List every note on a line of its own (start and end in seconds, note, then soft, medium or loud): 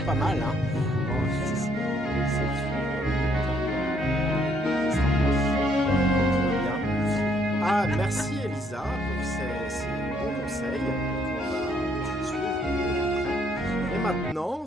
0.00 0.33 G#1 medium
0.00 0.73 D#3 soft
0.00 0.89 D#3 soft
0.00 0.93 D#3 medium
0.00 0.93 C4 medium
0.00 0.71 D#4 medium
0.00 0.82 C5 soft
0.00 0.76 D#5 medium
0.05 0.11 G#2 soft
0.12 0.19 G#2 medium
0.20 0.27 G#2 medium
0.28 0.35 G#2 medium
0.36 0.44 G#2 medium
0.36 0.46 D#3 soft
0.36 0.47 C4 soft
0.36 0.47 D#4 soft
0.36 0.47 G#4 soft
0.46 0.53 G#2 medium
0.55 0.61 G#2 medium
0.62 0.69 G#2 medium
0.71 0.78 G#2 medium
0.71 0.82 D#3 soft
0.71 0.82 C4 soft
0.71 1.06 F#4 medium
0.75 1.07 F#3 medium
0.75 0.83 D#4 soft
0.75 1.09 F#4 medium
0.75 0.83 G#4 soft
0.79 0.85 G#2 medium
0.86 0.93 G#2 medium
0.95 1.02 G#2 medium
1.07 1.36 C#2 medium
1.07 1.36 C#3 medium
1.07 1.75 F3 medium
1.07 2.99 G#3 medium
1.07 2.99 C#4 medium
1.07 1.75 F4 medium
1.07 1.58 F4 medium
1.07 3.05 F5 medium
1.41 1.73 G#3 medium
1.41 1.50 G#3 soft
1.41 1.50 C#4 medium
1.74 1.83 G#3 soft
1.74 2.06 A#3 medium
1.74 1.83 C#4 soft
1.74 2.39 F4 medium
1.74 2.06 A#4 medium
1.74 2.07 A#4 medium
2.05 2.33 C#2 medium
2.05 2.34 C#3 medium
2.05 2.71 G#3 medium
2.05 2.71 G#4 medium
2.05 2.72 G#4 medium
2.39 2.47 G#3 medium
2.39 2.47 C#4 medium
2.39 2.73 D#4 medium
2.70 2.80 G#3 soft
2.70 3.02 A#3 medium
2.70 2.80 C#4 soft
2.70 3.03 C#4 medium
2.70 3.04 A#4 medium
2.70 3.03 A#4 medium
3.02 3.29 C2 medium
3.02 3.29 C3 medium
3.02 3.34 G#3 medium
3.02 4.90 G#3 medium
3.02 4.96 D#4 medium
3.02 3.68 D#4 medium
3.02 3.33 G#4 medium
3.02 3.34 G#4 medium
3.02 4.96 F#5 medium
3.32 3.66 F#3 medium
3.32 3.43 G#3 medium
3.32 3.43 D#4 medium
3.32 3.67 F#4 medium
3.66 3.99 F3 medium
3.66 3.75 G#3 soft
3.66 3.98 C4 medium
3.66 3.75 D#4 medium
3.66 3.98 F4 medium
3.66 3.99 F4 medium
3.98 4.25 C2 medium
3.98 4.25 C3 medium
3.98 4.45 D#3 medium
3.98 4.30 C4 medium
3.98 4.47 D#4 medium
3.98 4.46 D#4 medium
4.29 4.38 G#3 medium
4.29 4.37 D#4 medium
4.29 4.63 F4 medium
4.62 4.72 G#3 medium
4.62 4.91 A#3 medium
4.62 4.93 D#4 medium
4.62 4.72 D#4 medium
4.62 4.91 A#4 medium
4.62 4.95 A#4 loud
4.92 5.19 C#2 medium
4.92 5.37 C#3 medium
4.92 5.19 C#3 medium
4.92 5.56 G#3 medium
4.92 5.88 G#3 medium
4.92 6.81 C#4 medium
4.92 5.25 F4 medium
4.92 5.58 G#4 medium
4.92 5.56 G#4 medium
4.92 5.87 F5 medium
5.24 5.33 G#3 medium
5.24 6.18 C#4 medium
5.24 5.33 F4 medium
5.56 5.66 G#3 medium
5.56 5.86 C#4 medium
5.56 5.65 F4 medium
5.56 5.87 C#5 loud
5.56 5.87 C#5 medium
5.86 6.13 F#1 medium
5.86 6.13 F#2 medium
5.86 6.82 A#3 medium
5.86 6.50 C4 medium
5.86 6.50 C5 medium
5.86 6.54 C5 loud
5.86 6.86 F#5 medium
6.18 6.27 A#3 medium
6.18 6.83 A#3 medium
6.18 6.26 F#4 medium
6.49 6.82 A#3 medium
6.49 6.59 A#3 soft
6.49 6.59 F#4 soft
6.49 6.82 A#4 medium
6.49 6.85 A#4 medium
6.81 7.11 G#1 medium
6.81 7.30 G#2 medium
6.81 7.10 G#2 medium
6.81 8.67 G#3 medium
6.81 8.64 G#3 medium
6.81 7.53 C#4 medium
6.81 8.66 G#4 medium
6.81 8.67 G#4 medium
6.81 8.52 G#5 medium
7.16 7.24 C#4 soft
7.16 7.25 D#4 soft
7.51 7.59 C#4 soft
7.51 7.60 D#4 soft
7.84 8.10 G#1 soft
7.84 8.10 G#2 medium
7.84 8.30 G#2 medium
7.84 8.63 C4 soft
8.16 8.24 C4 soft
8.16 8.24 D#4 soft
8.50 8.59 C4 soft
8.50 8.58 D#4 soft
8.81 9.10 C#2 medium
8.81 9.10 C#3 medium
8.81 9.45 F3 medium
8.81 10.71 G#3 medium
8.81 10.71 C#4 medium
8.81 9.44 F4 medium
8.81 9.50 F4 medium
8.81 10.71 G#5 medium
9.16 9.24 G#3 soft
9.16 9.47 C#4 medium
9.16 9.24 C#4 soft
9.48 9.57 G#3 soft
9.48 9.81 A#3 medium
9.48 9.57 C#4 soft
9.48 10.13 F4 medium
9.48 9.82 A#4 medium
9.48 9.81 A#4 medium
9.81 10.07 C#2 medium
9.81 10.07 C#3 medium
9.81 9.96 G#3 medium
9.81 9.96 G#4 medium
9.97 10.12 A#3 medium
9.97 10.13 A#4 medium
10.12 10.20 G#3 soft
10.12 10.74 C#4 medium
10.12 10.20 C#4 soft
10.12 10.29 C#4 medium
10.12 10.28 C#5 medium
10.12 10.29 C#5 medium
10.28 10.44 C4 medium
10.28 10.45 C5 medium
10.43 10.53 G#3 soft
10.43 10.74 A#3 medium
10.43 10.54 C#4 soft
10.43 10.76 A#4 medium
10.74 11.00 C2 medium
10.74 11.00 C3 medium
10.74 12.60 G#3 soft
10.74 11.39 C4 medium
10.74 11.05 D#4 medium
10.74 12.60 D#4 medium
10.74 11.41 C5 medium
10.74 11.39 C5 medium
10.74 12.60 G#5 medium
11.06 11.14 G#3 soft
11.06 11.14 D#4 soft
11.06 11.38 D#4 medium
11.38 11.47 G#3 soft
11.38 11.47 D#4 soft
11.38 11.69 F4 medium
11.38 11.98 G#4 medium
11.38 11.68 F5 medium
11.38 11.71 F5 medium
11.68 11.94 C2 medium
11.68 11.95 C3 medium
11.68 12.31 D#4 medium
11.68 12.32 D#5 medium
11.68 12.34 D#5 medium
12.00 12.08 G#3 soft
12.00 12.08 D#4 soft
12.00 12.32 F4 medium
12.31 12.41 G#3 soft
12.31 12.63 D#4 medium
12.31 12.41 D#4 soft
12.31 12.62 F#4 medium
12.31 12.62 F#5 medium
12.61 12.88 C#2 medium
12.61 13.06 C#3 medium
12.61 12.89 C#3 medium
12.61 13.22 G#3 medium
12.61 12.94 C#4 medium
12.61 13.23 C#4 medium
12.61 13.26 F4 medium
12.61 13.24 F5 medium
12.61 13.25 F5 medium
12.61 13.22 G#5 medium
12.93 13.02 G#3 medium
12.93 13.02 C#4 soft
12.93 13.25 F4 medium
13.25 13.56 G#3 medium
13.25 13.34 G#3 soft
13.25 13.57 G#3 medium
13.25 13.56 C#4 medium
13.25 13.34 C#4 soft
13.25 13.57 D#4 medium
13.25 13.57 G#4 medium
13.25 13.59 G#4 medium
13.25 13.59 G#5 medium
13.56 13.83 F#1 medium
13.56 13.83 F#2 medium
13.56 13.88 A#3 medium
13.56 14.22 A#3 medium
13.56 14.27 C#4 medium
13.56 13.89 C#4 medium
13.56 13.90 A#4 medium
13.56 13.89 A#4 medium
13.56 14.22 F#5 medium
13.88 14.23 F3 medium
13.88 13.97 A#3 soft
13.88 13.97 C#4 soft
13.88 14.32 D#4 medium
13.88 14.26 F4 medium
13.88 14.23 F4 medium
14.23 14.32 G#1 soft
14.23 14.32 G#2 medium
14.23 14.32 D#3 medium
14.23 14.32 G#3 soft
14.23 14.32 C4 soft
14.23 14.32 D#4 medium
14.23 14.32 F#5 soft